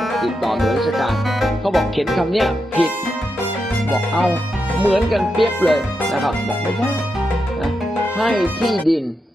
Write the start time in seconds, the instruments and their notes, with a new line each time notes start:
Already playing: upright bass F2, tenor saxophone A3
0.10 grand piano G#3 G#4 G#5, tenor saxophone A#3, cowbell, high conga, low agogo
0.27 tenor saxophone D#3, grand piano C4 C5 D#5, high conga, low agogo
0.43 tenor saxophone G3, cowbell, high conga, low agogo, claves
0.59 upright bass G2, grand piano A#3 A#4 C#5, tenor saxophone C4, cowbell, high conga
0.76 tenor saxophone A#3, cowbell, high conga, low agogo
0.92 grand piano A#3 A#4 C#5, tenor saxophone C4, high conga, low agogo, claves
1.07 upright bass G#2, tenor saxophone C#4, cowbell, high conga, low agogo
1.24 tenor saxophone B3, grand piano C4 C5 D#5
1.41 upright bass G#1, tenor saxophone C4, grand piano D#4 G#4 C5, cowbell, high conga, high timbale, claves
1.74 upright bass G#1, tenor saxophone C4, grand piano D#4 G#4 C5, cowbell, high conga, high timbale, claves
2.07 upright bass C2, tenor saxophone C4, grand piano G4 A#4 C5, cowbell, high conga, high timbale, claves
2.40 upright bass C2, tenor saxophone C4, grand piano G4 A#4 C5, cowbell, high conga, high timbale, claves
2.72 grand piano G#3 G#4 G#5, trumpet section C5 C6, cowbell, high conga, low agogo
2.89 high conga, low agogo
3.05 grand piano C4 C5 D#5, cowbell, high conga, low agogo, claves
3.21 upright bass G2, trumpet section D#5 D#6, cowbell, high conga
3.38 grand piano G3 G4 G5, trumpet section F5, cowbell, high conga, low agogo
3.54 grand piano A#3 A#4 C#5, trumpet section G4 G5, high conga, low agogo, claves
3.70 upright bass G#2, trumpet section F5, cowbell, high conga, low timbale, low agogo
3.88 grand piano G#3 G#4 G#5, trumpet section F5
4.03 cowbell, low agogo, claves
4.20 grand piano C4 C5 D#5, trumpet section D#5 D#6
4.36 cowbell, high conga, low agogo
4.53 upright bass C2, grand piano G3 G4 G5, trumpet section A#4 A#5, high conga, low agogo
4.69 cowbell, high conga, low conga, low agogo, claves
4.85 upright bass E2, grand piano A#3 A#4 C5, cowbell, high conga
5.01 upright bass F2, cowbell, high conga, low agogo, claves
5.18 grand piano G#3 G#4 G#5, high conga
5.34 grand piano G#3 G#4 G#5, trumpet section C5 C6, cowbell, high conga, low agogo
5.51 high conga, low agogo
5.67 grand piano C4 C5 D#5, cowbell, high conga, low agogo, claves
5.84 upright bass G2, trumpet section D#5 D#6, cowbell, high conga
5.99 grand piano G3 G4 G5, trumpet section F5, cowbell, high conga, low agogo
6.16 grand piano A#3 A#4 C#5, trumpet section G4 G5, high conga, low agogo, claves
6.32 upright bass G#2, trumpet section F5, cowbell, high conga, low timbale, low agogo
6.48 grand piano G#3 G#4 G#5, trumpet section F5
6.65 cowbell, high conga, low agogo, claves
6.82 grand piano C4 C5 D#5, trumpet section D#5 D#6, high conga
6.98 cowbell, high conga, low agogo
7.14 upright bass C2, grand piano G3 G4 G5, trumpet section A#4 A#5, high conga, low agogo
7.31 cowbell, high conga, low conga, low agogo, claves
7.47 upright bass E2, grand piano A#3 A#4 C5, cowbell, high conga
7.63 upright bass F2, cowbell, high conga, low agogo, claves
7.80 grand piano G#3 G#4 G#5, high conga
7.96 grand piano G#3 G#4 G#5, trumpet section C5 C6, cowbell, high conga, low agogo
8.13 high conga, low agogo
8.29 grand piano C4 C5 D#5, cowbell, high conga, low agogo, claves
8.45 upright bass G2, trumpet section D#5 D#6, cowbell, high conga
8.61 grand piano G3 G4 G5, trumpet section F5, cowbell, high conga, low agogo
8.78 grand piano A#3 A#4 C#5, trumpet section G4 G5, high conga, low agogo, claves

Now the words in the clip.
ติดต่อหน่วยราชการเขาบอกเขียนคำเนี้ยผิดบอกเอาเหมือนกันเปรียบเลยนะครับ บอกไม่ใช่นะให้ที่ดิน